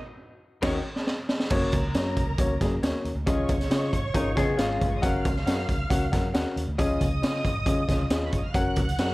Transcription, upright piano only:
0.62 D#3 C#4 F#4 D#5
1.51 A#3 C#4 F#4 C#5
1.95 A#3 C#4 F#4 C#5
2.39 A#3 C#4 F#4 C#5
2.62 A#3 C#4 F#4 G#4
2.83 A#3 C#4 F#4 C#5
3.26 C#3 C#4 F4 G#4 D#5
3.70 C#4 F4 G#4 D#5
4.14 C#4 F4 G#4 A#4
4.35 C#4 F4 G#4 D#5
4.57 C#4 F4 G#4 F5
5.02 C#4 F#4 A#4 F#5
5.46 C#4 F#4 A#4 F#5
5.90 C#4 F#4 A#4 F#5
6.12 C#4 F#4 A#4 F#5
6.34 C#4 F#4 A#4 F#5
6.78 C#3 C#4 F4 G#4 D#5
7.22 C#4 F4 G#4 D#5
7.66 C#4 F4 G#4 D#5
7.88 C#4 F4 G#4 D#5
8.11 C#4 F4 G#4 D#5
8.54 C#4 F#4 A#4 F#5
8.99 C#4 F#4 A#4 F#5

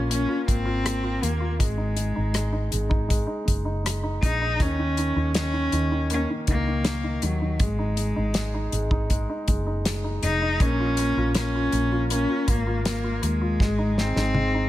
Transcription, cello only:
0.12 C#4
0.49 C4
1.24 A#3
1.61 G#3
4.23 D#4
4.62 C#4
5.38 C#4
6.14 C#4
6.50 A#3
7.26 F#3
7.64 G#3
10.24 D#4
10.62 C#4
11.38 C#4
12.12 C#4
12.51 A#3
12.88 A#3
13.25 G#3
14.00 C4

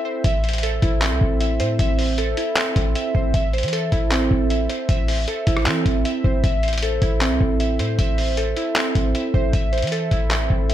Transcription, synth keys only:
Already playing: C4 E4 A4 E5
0.05 C5
0.24 E5
0.44 C5
0.63 A4
0.82 E4
1.02 C4
1.41 E5
1.60 C5
1.79 E5
1.99 C5
2.18 A4
2.37 E4
2.57 C4
2.96 E5
3.15 C5
3.34 E5
3.53 C5
3.73 A4
3.92 E4
4.11 C4
4.50 E5
4.70 C5
4.89 E5
5.08 C5
5.28 A4
5.47 E4
5.66 C4
6.05 E5
6.24 C5
6.44 E5
6.63 C5
6.83 A4
7.02 E4
7.21 C4
7.60 E5
7.79 C5
7.99 E5
8.18 C5
8.38 A4
8.57 E4
8.76 C4
9.15 E5
9.34 C5
9.53 E5
9.73 C5
9.92 A4
10.11 E4
10.31 C4
10.69 E5

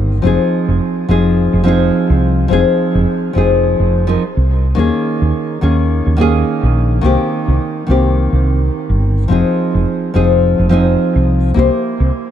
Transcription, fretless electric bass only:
Already playing: G1
0.24 F1
0.68 F1
1.09 F1
1.53 F1
2.10 C2
2.50 F1
2.95 F1
3.36 F1
3.80 F1
4.37 C2
4.78 D#2
5.22 D#2
5.62 D#2
6.06 D#2
6.63 A#1
7.04 C2
7.48 C2
7.89 C2
8.32 C2
8.89 G1
9.30 F1
9.74 F1
10.15 F1
10.59 F1
11.16 C2
11.56 C2
12.00 C2

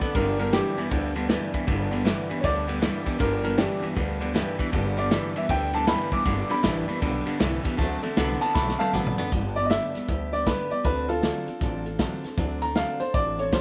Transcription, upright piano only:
Already playing: D5
0.15 A#4
0.40 A#4
0.53 G4
2.40 C#5
2.44 D5
3.20 A#4
3.44 A#4
3.58 D4 G4
4.98 D5
5.37 E5
5.50 G5
5.74 A5
5.88 B5
6.13 D6
6.51 B5
8.41 A5
8.54 B5
8.79 F5 A5
9.56 D5
9.65 D#5
9.70 E5
10.33 D5
10.47 B4
10.71 D5
10.85 B4
11.08 F4 A4
12.62 A#5
12.76 F5
13.00 C5
13.14 D5
13.39 C#5
13.52 C5

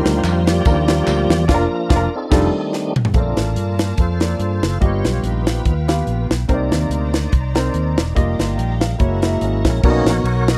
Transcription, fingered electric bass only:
0.05 D2
0.24 F2
0.66 D#2
1.07 D2
1.30 E2
1.49 F1
1.90 F1
2.31 F1
3.14 A#1
3.37 A1
3.56 G2
3.98 F2
4.39 G2
4.63 F#1
4.81 G1
5.05 B1
5.23 A#1
5.65 D#2
6.07 A#1
6.30 B1
6.49 C2
6.72 D#2
6.90 D2
7.33 C2
7.74 D#2
7.98 E1
8.16 F1
8.39 G1
8.58 A#1
9.00 F#1
9.41 G#1
9.64 A#1
9.84 B1
10.06 A#1
10.24 B1

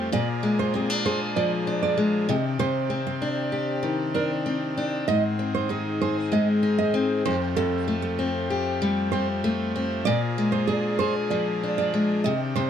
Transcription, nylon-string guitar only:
0.13 D5
0.59 C5
0.75 G#4
1.06 C5
1.36 D5
1.83 D5
2.29 D#5
2.60 C5
3.07 C5
4.15 A#4
5.08 D#5
5.55 C5
5.70 G#4
6.01 C5
6.33 D#5
6.79 D#5
7.25 C5
7.56 A4
8.02 A4
9.12 C5
10.05 D5
10.52 C5
10.67 G#4
10.99 C5
11.30 D5
11.78 D5
12.24 D#5
12.56 C5

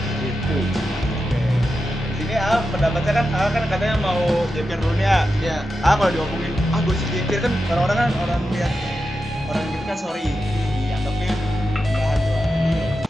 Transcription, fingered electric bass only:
Already playing: C#1
0.43 F#1
0.75 C#1
1.03 D1
1.31 B1
1.63 C#1
2.79 D1
3.94 C#1
4.25 C#1
4.82 G#1
5.42 C#1
5.85 C#1
6.57 E1
6.89 C#1
7.46 F#1
7.78 C#1
8.05 D1
8.34 B1
8.65 C#1
9.38 C#1
10.25 G#1
12.44 E1
12.72 G#1
12.88 C#1

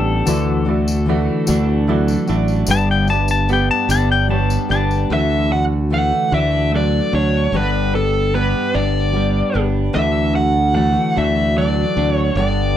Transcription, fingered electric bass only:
Already playing: A1
0.27 D2
1.49 D2
2.29 A1
2.68 G1
3.89 G1
4.70 G1
5.10 D2
6.32 D2
7.13 D2
7.52 G1
8.75 G1
9.55 G1
9.96 D2
11.17 D2
11.97 D2
12.35 G1

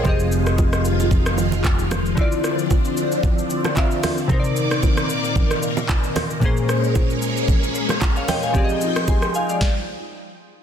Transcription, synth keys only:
Already playing: C5
0.03 F3 C4 G4
0.07 G#4 D#5
2.15 D3 C4 E4
2.19 F4 D5
3.76 D3 C4 F4 E5 F5
4.28 C3 C4 D#4
4.32 A#4 C5
4.40 D5
6.40 A#2 A#3 C#4
6.44 G#4 C5
8.17 C#5 F5
8.29 D#5 G5
8.43 F5 G#5
8.52 F3 C4 G4
8.57 G#4 D5
8.64 D#5
9.08 G#5 C6
9.35 F5 G#5
9.50 D5 F5

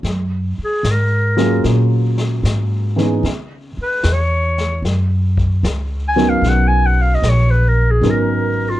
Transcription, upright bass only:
0.03 F#2
0.58 muted upright bass stroke
0.83 G#2
1.64 A#2
2.43 G#2
3.23 C#3
3.77 muted upright bass stroke
4.04 E2
4.82 F#2
5.63 C#2
6.42 B1
7.22 A#1
8.01 G#1

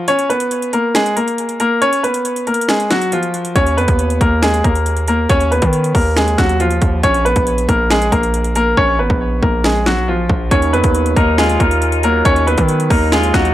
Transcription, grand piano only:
0.08 C#4 C#5
0.30 B3 B4
0.73 A#3 A#4
0.95 G#3 G#4
1.16 A#3 A#4
1.60 A#3 A#4
1.82 C#4 C#5
2.03 B3 B4
2.47 A#3 A#4
2.69 G#3 G#4
2.91 F#3 F#4
3.12 F3 F4
3.56 C#4 C#5
3.77 B3 B4
4.21 A#3 A#4
4.43 G#3 G#4
4.65 A#3 A#4
5.08 A#3 A#4
5.30 C#4 C#5
5.51 B3 B4
5.95 A#3 A#4
6.17 G#3 G#4
6.38 F#3 F#4
6.60 F3 F4
7.04 C#4 C#5
7.25 B3 B4
7.69 A#3 A#4
7.91 G#3 G#4
8.12 A#3 A#4
8.56 A#3 A#4
8.77 C#4 C#5
8.99 B3 B4
9.43 A#3 A#4
9.64 G#3 G#4
9.86 F#3 F#4
10.08 F3 F4
10.51 C#4 C#5
10.73 B3 B4
11.17 A#3 A#4
11.38 G#3 G#4
11.60 A#3 A#4
12.04 A#3 A#4
12.25 C#4 C#5
12.47 B3 B4
12.90 A#3 A#4
13.12 G#3 G#4
13.34 F#3 F#4

